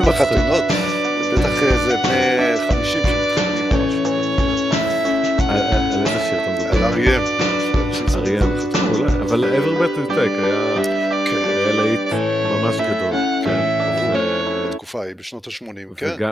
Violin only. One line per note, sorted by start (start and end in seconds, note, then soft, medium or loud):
0.05 0.74 E5 loud
0.72 1.38 D5 medium
1.39 1.92 D5 loud
1.91 2.39 F#5 loud
2.40 2.75 E5 medium
2.73 3.76 D5 loud
3.74 4.07 C#5 medium
4.08 4.75 C#5 loud
4.74 5.42 E5 loud
5.40 6.07 F#5 loud
6.07 6.70 E5 medium
6.75 6.90 D5 medium
7.08 8.04 D5 medium
9.44 10.06 B4 medium
10.10 10.79 D5 medium
10.78 11.14 E5 loud
11.12 12.06 D5 loud
12.06 12.14 D5 medium
12.12 12.81 C#5 loud
12.79 13.12 E5 medium
13.13 13.44 F#5 medium
13.46 14.16 E5 loud
14.15 14.66 C#5 medium